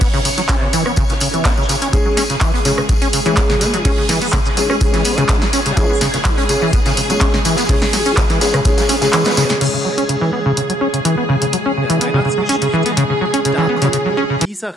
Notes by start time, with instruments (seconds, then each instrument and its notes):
Already playing: string machine C#5
0.01 acid bass B3, kick, closed hi-hat, open hi-hat, tambourine
0.13 acid bass C#3, tambourine
0.25 acid bass C#3, open hi-hat, tambourine
0.37 acid bass F#3, closed hi-hat, tambourine
0.49 acid bass C#4, kick, snare, clap, closed hi-hat, tambourine
0.62 acid bass C#3
0.73 acid bass E3, open hi-hat, tambourine
0.86 acid bass B3, cross-stick, tambourine
0.96 acid bass C#3, kick, closed hi-hat, tambourine
1.09 acid bass C#3, snare, closed hi-hat, tambourine
1.20 acid bass C#3, open hi-hat, tambourine
1.22 tambourine
1.34 acid bass E3, closed hi-hat, tambourine
1.45 acid bass C#4, kick, snare, clap, closed hi-hat, tambourine
1.57 acid bass C#3, tambourine
1.69 acid bass C#3, snare, open hi-hat, tambourine
1.82 acid bass C#4, closed hi-hat, tambourine
1.93 acid bass C#3, grand piano G#3 C#4 G#4, string machine G#4, kick, closed hi-hat, tambourine
2.06 acid bass F#3
2.17 acid bass C#4, snare, open hi-hat, tambourine
2.30 acid bass C#3, snare, closed hi-hat, tambourine
2.41 acid bass E3, kick, snare, clap, closed hi-hat, tambourine
2.54 acid bass B3, closed hi-hat
2.65 acid bass C#3, grand piano G#3 C#4 G#4, snare, open hi-hat, tambourine
2.78 acid bass C#3, cross-stick, tambourine
2.89 acid bass F#3, kick, closed hi-hat, tambourine
3.01 acid bass C#4, closed hi-hat, tambourine
3.13 acid bass C#3, open hi-hat, tambourine
3.26 acid bass E3, grand piano G#3 C#4 G#4, closed hi-hat, tambourine
3.36 acid bass B3, kick, snare, clap, closed hi-hat, tambourine
3.49 acid bass C#3, snare, tambourine
3.61 acid bass C#3, snare, open hi-hat, tambourine
3.73 acid bass F#3, closed hi-hat, tambourine
3.85 grand piano G#3 C#4 G#4, acid bass C#4, kick, closed hi-hat, open hi-hat, tambourine
3.98 acid bass C#3
4.09 acid bass E3, snare, open hi-hat, tambourine
4.22 acid bass B3, closed hi-hat, tambourine
4.33 acid bass C#3, kick, snare, clap, closed hi-hat, tambourine
4.46 acid bass C#3
4.57 acid bass F#3, grand piano G#3 C#4 G#4, open hi-hat, tambourine
4.70 acid bass C#4, cross-stick, tambourine
4.81 acid bass C#3, grand piano G#3 C#4 G#4, kick, closed hi-hat, tambourine
4.94 acid bass E3, snare, closed hi-hat, tambourine
5.04 acid bass B3, open hi-hat, tambourine
5.18 acid bass C#3, grand piano G#3 C#4 G#4, closed hi-hat, tambourine
5.29 acid bass C#3, kick, snare, clap, closed hi-hat, tambourine
5.42 acid bass F#3, snare, tambourine
5.53 acid bass C#4, snare, open hi-hat, tambourine
5.66 acid bass C#3, closed hi-hat, tambourine
5.77 acid bass E3, grand piano G#3 C#4 G#4, kick, closed hi-hat, tambourine
5.90 acid bass B3
6.01 acid bass C#3, snare, open hi-hat, tambourine
6.13 acid bass C#3, snare, closed hi-hat, tambourine
6.25 acid bass F#3, kick, snare, clap, closed hi-hat, tambourine
6.38 acid bass C#4, closed hi-hat
6.49 acid bass C#3, grand piano G#3 C#4 G#4, open hi-hat, tambourine
6.61 acid bass E3, tambourine
6.73 acid bass B3, kick, closed hi-hat, tambourine
6.86 acid bass C#3, snare, closed hi-hat, tambourine
6.97 acid bass C#3, open hi-hat, tambourine
7.10 acid bass F#3, grand piano G#3 C#4 G#4, closed hi-hat, tambourine
7.21 acid bass C#4, kick, snare, clap, closed hi-hat, tambourine
7.34 acid bass C#3, snare, tambourine
7.45 acid bass E3, open hi-hat, tambourine
7.57 acid bass B3, snare, closed hi-hat, tambourine
7.69 acid bass C#3, grand piano G#3 C#4 G#4, kick, closed hi-hat, open hi-hat, tambourine
7.82 acid bass C#3, snare, tambourine
7.93 acid bass F#3, snare, open hi-hat, tambourine
8.06 acid bass C#4, closed hi-hat, tambourine
8.17 acid bass C#3, kick, snare, clap, closed hi-hat, tambourine
8.30 acid bass E3, snare, closed hi-hat, tambourine
8.41 grand piano G#3 C#4 G#4, acid bass B3, snare, open hi-hat, tambourine
8.54 acid bass C#3, cross-stick, closed hi-hat, tambourine
8.65 acid bass C#3, grand piano G#3 C#4 G#4, kick, snare, closed hi-hat, tambourine
8.78 acid bass F#3, snare, closed hi-hat, tambourine
8.89 acid bass C#4, snare, open hi-hat, tambourine
9.01 acid bass C#3, grand piano G#3 C#4 G#4, snare, closed hi-hat, tambourine
9.13 acid bass E3, snare, clap, closed hi-hat, tambourine
9.25 grand piano G#3 C#4 B4, acid bass B3, snare, closed hi-hat, tambourine
9.31 snare, tambourine
9.37 acid bass C#3, grand piano G#3 C#4 G#4, snare, open hi-hat, tambourine
9.49 acid bass C#3, snare, closed hi-hat, tambourine
9.61 acid bass C#3, grand piano G#3 C#4 G#4, string machine G#4, closed hi-hat, crash
9.74 acid bass C#3
9.85 acid bass F#3
9.98 acid bass C#4, closed hi-hat
10.09 acid bass C#3, closed hi-hat
10.21 acid bass E3
10.33 acid bass B3
10.46 acid bass C#3
10.57 acid bass C#3, closed hi-hat
10.69 acid bass F#3, closed hi-hat
10.81 acid bass C#4
10.93 acid bass C#3, closed hi-hat
11.05 acid bass E3, closed hi-hat
11.18 acid bass B3
11.29 acid bass C#3
11.42 acid bass C#3, closed hi-hat
11.53 acid bass F#3, closed hi-hat
11.66 acid bass C#4
11.77 acid bass C#3
11.90 acid bass E3, closed hi-hat
12.01 acid bass B3, closed hi-hat
12.14 acid bass C#3
12.25 acid bass C#3
12.38 acid bass F#3
12.49 acid bass C#4, closed hi-hat
12.62 acid bass C#3, closed hi-hat
12.73 acid bass E3
12.86 acid bass B3, closed hi-hat
12.97 acid bass C#3, closed hi-hat
13.10 acid bass C#3
13.21 acid bass F#3
13.34 acid bass C#4, closed hi-hat
13.45 acid bass C#3, grand piano G#3 C#4 G#4, closed hi-hat
13.58 acid bass E3
13.69 acid bass B3
13.82 acid bass C#3, closed hi-hat
13.93 acid bass C#3, closed hi-hat
14.06 acid bass F#3
14.17 acid bass C#4
14.30 acid bass C#3
14.41 acid bass E3, closed hi-hat